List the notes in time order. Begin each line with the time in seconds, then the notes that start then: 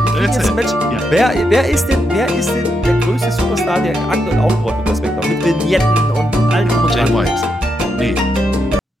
Already playing: A1 F#3 F#4 D5 F#5
0.07 muted nylon-string guitar stroke, high bongo, high timbale, claves, maracas
0.25 A3 A4 D5 F#5, high bongo, maracas
0.43 D2 D3 A3 D4 F#4 D5, high bongo, low bongo, high timbale, low timbale, maracas
0.62 F3 A3 D4 F4 F#4 D5 F5, high bongo, high timbale, claves, maracas
0.81 D3 F3 A#3 D4 F4 F5, high bongo, maracas
0.99 A#3 A#4 C5 D5, high timbale, maracas
1.17 D3 A#3 D4 F4 A#4, high bongo, high timbale, low timbale, claves, maracas
1.35 F2 F3 A#3 D4 F4 F5, high bongo, maracas
1.54 muted nylon-string guitar stroke, high bongo, high timbale, maracas
1.71 F2 A#3 A#4 D5, high bongo, high timbale, maracas
1.91 D#2 D3 A#3 D4 F4, high bongo, low bongo, high timbale, low timbale, claves, maracas
2.09 F3 A#3 D4 F4 F5, high bongo, maracas
2.28 D#3 G3 D#4 F4 C5, high bongo, high timbale, claves, maracas
2.46 A#3 A#4 D#5, high bongo, high timbale, maracas
2.65 D#3 G3 D#4 F4, high bongo, low timbale, maracas
2.82 A#1 F3 G3 D#4 F4 A4 F5, high timbale, maracas
3.02 muted nylon-string guitar stroke, high bongo, high timbale, claves, maracas
3.21 A#3 F4 A#4 D#5, high bongo, maracas
3.38 D2 D#3 G3 D#4 F4 G4, high bongo, low bongo, high timbale, low timbale, maracas
3.57 F#3 G3 D#4 F4 F#4 F#5, high bongo, high timbale, claves, maracas
3.75 D3 F#3 A3 D4 F#4 F#5, high bongo, maracas
3.94 A3 G4 A4 D5, high timbale, maracas
4.12 D3 A3 D4 F#4 A4, high bongo, high timbale, claves, maracas
4.31 A1 F#3 A3 D4 F#4 F#5, high bongo, high timbale, maracas
4.50 high bongo, low timbale, maracas
4.68 C2 A3 A4 D5, high bongo, low timbale, maracas
4.86 D2 D3 A3 D4 F#4, high bongo, low bongo, low timbale, claves, maracas
5.04 F#3 A3 D4 F#4 F#5, high bongo, low timbale, maracas
5.22 D3 A3 D4 F#4 A4, high bongo, high timbale, claves, maracas
5.41 A3 A4 C5 D5, high bongo, high timbale, maracas
5.59 D3 A3 D4 F#4, high bongo, low timbale, maracas
5.77 A1 F#3 A3 D4 F#4 D5 F#5, high timbale, maracas
5.96 muted nylon-string guitar stroke, high bongo, high timbale, claves, maracas
6.14 A3 A4 D5 F#5, high bongo, maracas
6.33 A#1 D3 A3 D4 F#4 D5, high bongo, low bongo, high timbale, low timbale, maracas
6.51 F3 A3 D4 F4 F#4 F5, high bongo, high timbale, claves, maracas
6.69 F3 A#3 D4 F4 D5 F5, high bongo, maracas
6.88 A#3 A#4 D5 F5, high timbale, maracas
7.06 F3 A#3 D4 F4, high bongo, high timbale, low timbale, claves, maracas
7.24 F2 F3 A#3 D4 F4 F5 G5, high bongo, maracas
7.43 muted nylon-string guitar stroke, high bongo, high timbale, maracas
7.61 D2 A#3 A#4 D5 A5, high bongo, high timbale, maracas
7.79 C2 F3 A#3 D4 F4 F5, high bongo, low bongo, high timbale, low timbale, claves, maracas
7.98 D#3 A#3 D4 F4 D#5, high bongo, maracas
8.16 C3 D#3 G3 D4 G4 A#4, high bongo, high timbale, claves, maracas
8.35 G3 G4 C5, high bongo, high timbale, maracas
8.53 C3 D#3 G3 D4 G4, high bongo, low timbale, maracas
8.71 C2 D#3 G3 D4 D#4 G4 D5, high timbale, maracas